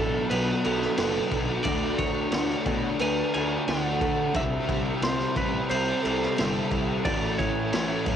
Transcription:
Already playing: A1 B2 F#3 B3 D4 E4 A4 F#5 B5
0.01 F#3
0.30 B1 B2 F#3 B3 D4 B4, crash
0.64 B1 B2 F#3 B3 A4, crash
0.82 snare
0.97 F#1 B2 F#3 B3 A4, snare, crash
1.31 B1 A4, kick, crash
1.64 D2 D3 F#3 A3 D4 F#4 D5 C#6, kick, crash
1.98 E4 C#5, kick, crash
2.32 D2 D3 A3 F#4, snare, crash
2.36 D4
2.50 snare
2.65 B2 A3 D4 E4, kick, crash
2.99 D2 D3 F#3 A3 D4 B4 G#5, crash
3.34 D2 D3 A3 D4 A4 G#5, crash
3.68 D2 D3 A3 D4 A4 F#5, snare, crash
4.01 A4, kick, crash
4.34 C2 C3 G3 C4 E4 F#4 E5 B5, kick, crash
4.69 C2 E4, kick, crash
5.01 C2 C3 G3 C4 F#4 C5, snare, crash
5.19 snare
5.36 A1 G3 C4 E4 B4, kick, crash
5.69 C2 C3 G3 C4 C5, crash
5.74 E4
6.02 C2 G3 C4 A4, crash
6.07 C3
6.22 snare
6.36 G1 C3 G3 A4, snare, crash
6.41 C4
6.71 C2 A4, kick, crash
7.03 A1 A2 E3 A3 C#4 F#4 A4 D5 E5 G#5 C#6, kick, crash
7.08 E4
7.38 E4 C#5, kick, crash
7.73 A1 A2 E3 A3 F#4, snare, crash
8.06 F#2 E3 A3 E4, kick, crash

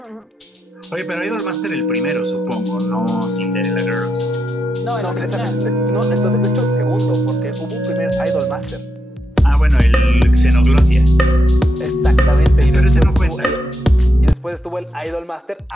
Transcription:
0.40 F#3 D#4 B4, cabasa
0.55 cabasa
0.83 cabasa
0.97 cabasa
1.11 cabasa
1.39 cabasa
1.53 cabasa
1.67 cabasa
1.95 cabasa
2.09 cabasa
2.24 cabasa
2.51 cabasa
2.64 B2 C#4 A#4, cabasa
2.80 cabasa
3.08 cabasa
3.22 cabasa
3.36 cabasa
3.64 cabasa
3.78 cabasa
3.92 cabasa
3.94 cabasa
3.96 cabasa
3.99 cabasa
4.01 cabasa
4.04 cabasa
4.20 cabasa
4.34 cabasa
4.48 cabasa
4.76 cabasa
4.88 B2 G#3 D#4 B4, cabasa
5.04 cabasa
5.32 cabasa
5.46 cabasa
5.60 cabasa
6.02 cabasa
6.16 cabasa
6.44 cabasa
6.58 cabasa
6.99 cabasa
7.14 F#3 C#5, cabasa
7.28 cabasa
7.56 cabasa
7.70 cabasa
7.84 cabasa
8.12 cabasa
8.26 cabasa
8.40 cabasa
8.68 cabasa
9.37 B1 D#3 B3 F#4, kick, cabasa
9.52 cabasa
9.80 kick, cabasa
9.94 cross-stick, cabasa
10.08 cabasa
10.22 kick
10.36 cabasa
10.51 cabasa
10.65 cabasa
10.72 cabasa
10.78 kick, cabasa
10.85 cabasa
10.92 cabasa
11.06 cabasa
11.20 cross-stick, cabasa
11.48 cabasa
11.62 C#3 A#3, kick, cabasa
11.76 cabasa
11.79 cabasa
11.81 cabasa
11.84 cabasa
11.86 cabasa
11.88 cabasa
12.04 B1, cabasa
12.19 cross-stick, cabasa
12.33 cabasa
12.46 kick
12.61 cabasa
12.74 B1, cabasa
12.89 cabasa
13.02 kick
13.16 kick, cabasa
13.31 cabasa
13.45 cross-stick, cabasa
13.73 cabasa
13.86 B1 D#3 B3 G#4, kick, cabasa
14.01 cabasa
14.28 kick, cabasa

